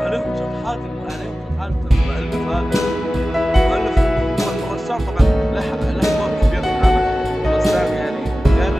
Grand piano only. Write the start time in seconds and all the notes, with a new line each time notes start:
Already playing: E3 G#3 B3 C#4 D#4 B4 C#5 D#5
0.25 D#3 F#3 B3
2.32 G#3 B3 E4
2.71 B3 B4
3.34 E4 E5
3.54 F#4 F#5
3.97 E4 E5
5.19 A3 C#4 D#4
6.03 D#4 D#5
6.63 F#4 F#5
6.83 F#4 F#5
7.45 D#4 D#5
7.62 D#4 D#5
8.44 G#3 A#3 E4